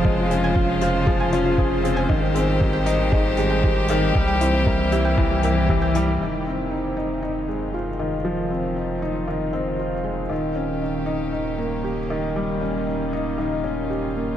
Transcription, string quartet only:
0.00 2.06 C#3 medium
0.00 2.06 F3 medium
0.00 4.11 G#3 medium
0.00 2.06 F4 medium
0.00 6.16 C5 medium
2.09 4.13 D#3 medium
2.09 6.16 G3 medium
2.09 6.16 G4 loud
4.15 6.19 E3 medium
4.15 6.18 A#3 medium
6.20 14.37 D#3 medium
6.20 10.27 F3 medium
6.20 10.27 G#3 medium
6.20 10.27 C4 medium
6.20 10.27 F4 medium
10.30 14.37 G3 medium
10.30 14.37 A#3 medium
10.30 14.37 C#4 medium
10.30 12.34 G4 medium
12.35 14.37 F4 medium

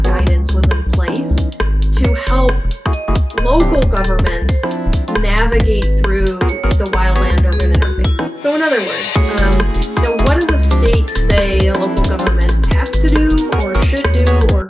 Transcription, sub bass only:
0.00 0.14 G#1 medium
0.19 0.46 C#2 medium
0.49 0.80 C#2 medium
0.86 0.92 B1 loud
1.30 1.36 C#2 medium
1.60 1.98 G#1 medium
1.97 2.03 C#2 medium
2.27 2.58 F#1 loud
2.64 2.69 E1 loud
3.08 3.14 F#1 medium
3.38 3.69 D1 medium
3.74 4.02 D1 medium
4.04 4.36 D1 loud
4.41 4.47 C2 loud
4.86 4.92 D1 loud
5.16 5.47 D1 medium
5.52 5.79 G#1 medium
5.82 6.14 G#1 loud
6.19 6.25 F#1 loud
6.63 6.69 G#1 medium
6.93 7.25 G#1 medium
7.30 7.57 C#2 loud
7.60 7.92 C#2 loud
7.97 8.03 B1 loud
9.38 9.69 F#1 loud
9.75 9.80 E1 loud
10.19 10.25 F#1 medium
10.49 10.87 C#2 medium
10.86 10.92 D1 medium
11.15 11.47 D1 loud
11.52 11.58 C2 loud
11.97 12.03 D1 loud
12.27 12.65 A1 medium
12.64 12.69 D1 medium
12.93 13.25 G#1 loud
13.30 13.36 F#1 loud
13.75 13.80 G#1 loud
14.04 14.43 D#2 medium
14.41 14.47 G#1 medium

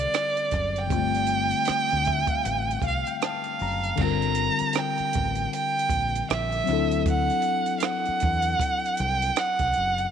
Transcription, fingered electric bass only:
0.53 0.92 F#1 medium
0.92 1.52 G1 medium
1.69 muted fingered electric bass stroke soft
1.93 2.23 D2 medium
2.46 2.76 A1 medium
2.83 3.02 C2 medium
3.61 3.91 F#1 medium
3.99 4.48 G1 loud
4.61 muted fingered electric bass stroke soft
5.00 muted fingered electric bass stroke soft
5.17 5.46 A1 medium
5.90 6.21 A#1 medium
6.30 6.60 A#1 medium
6.68 7.29 D2 medium
8.08 muted fingered electric bass stroke soft
8.24 8.53 E2 medium
9.00 9.30 C2 medium
9.61 9.72 C2 medium
9.77 10.11 F#1 medium

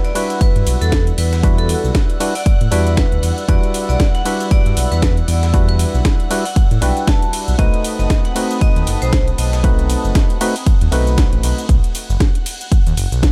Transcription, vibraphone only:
0.04 0.28 D5 medium
0.41 0.65 B4 medium
0.81 1.05 A4 medium
1.18 1.42 B4 loud
1.58 1.82 A4 loud
2.35 2.59 D5 loud
2.72 2.89 D5 medium
2.97 3.30 B4 loud
3.49 3.73 D5 loud
3.89 4.03 D5 medium
4.15 4.38 F#5 medium
4.51 4.75 D5 loud
4.92 5.15 B4 loud
5.28 5.52 D5 loud
5.69 5.92 B4 medium
6.45 6.69 F#5 loud
6.82 6.99 G5 medium
7.08 7.40 A5 loud
7.59 7.83 D#5 loud
7.99 8.14 D#5 medium
8.25 8.48 F#5 medium
8.61 8.85 D#5 loud
9.02 9.25 C5 medium
9.38 9.62 D#5 loud

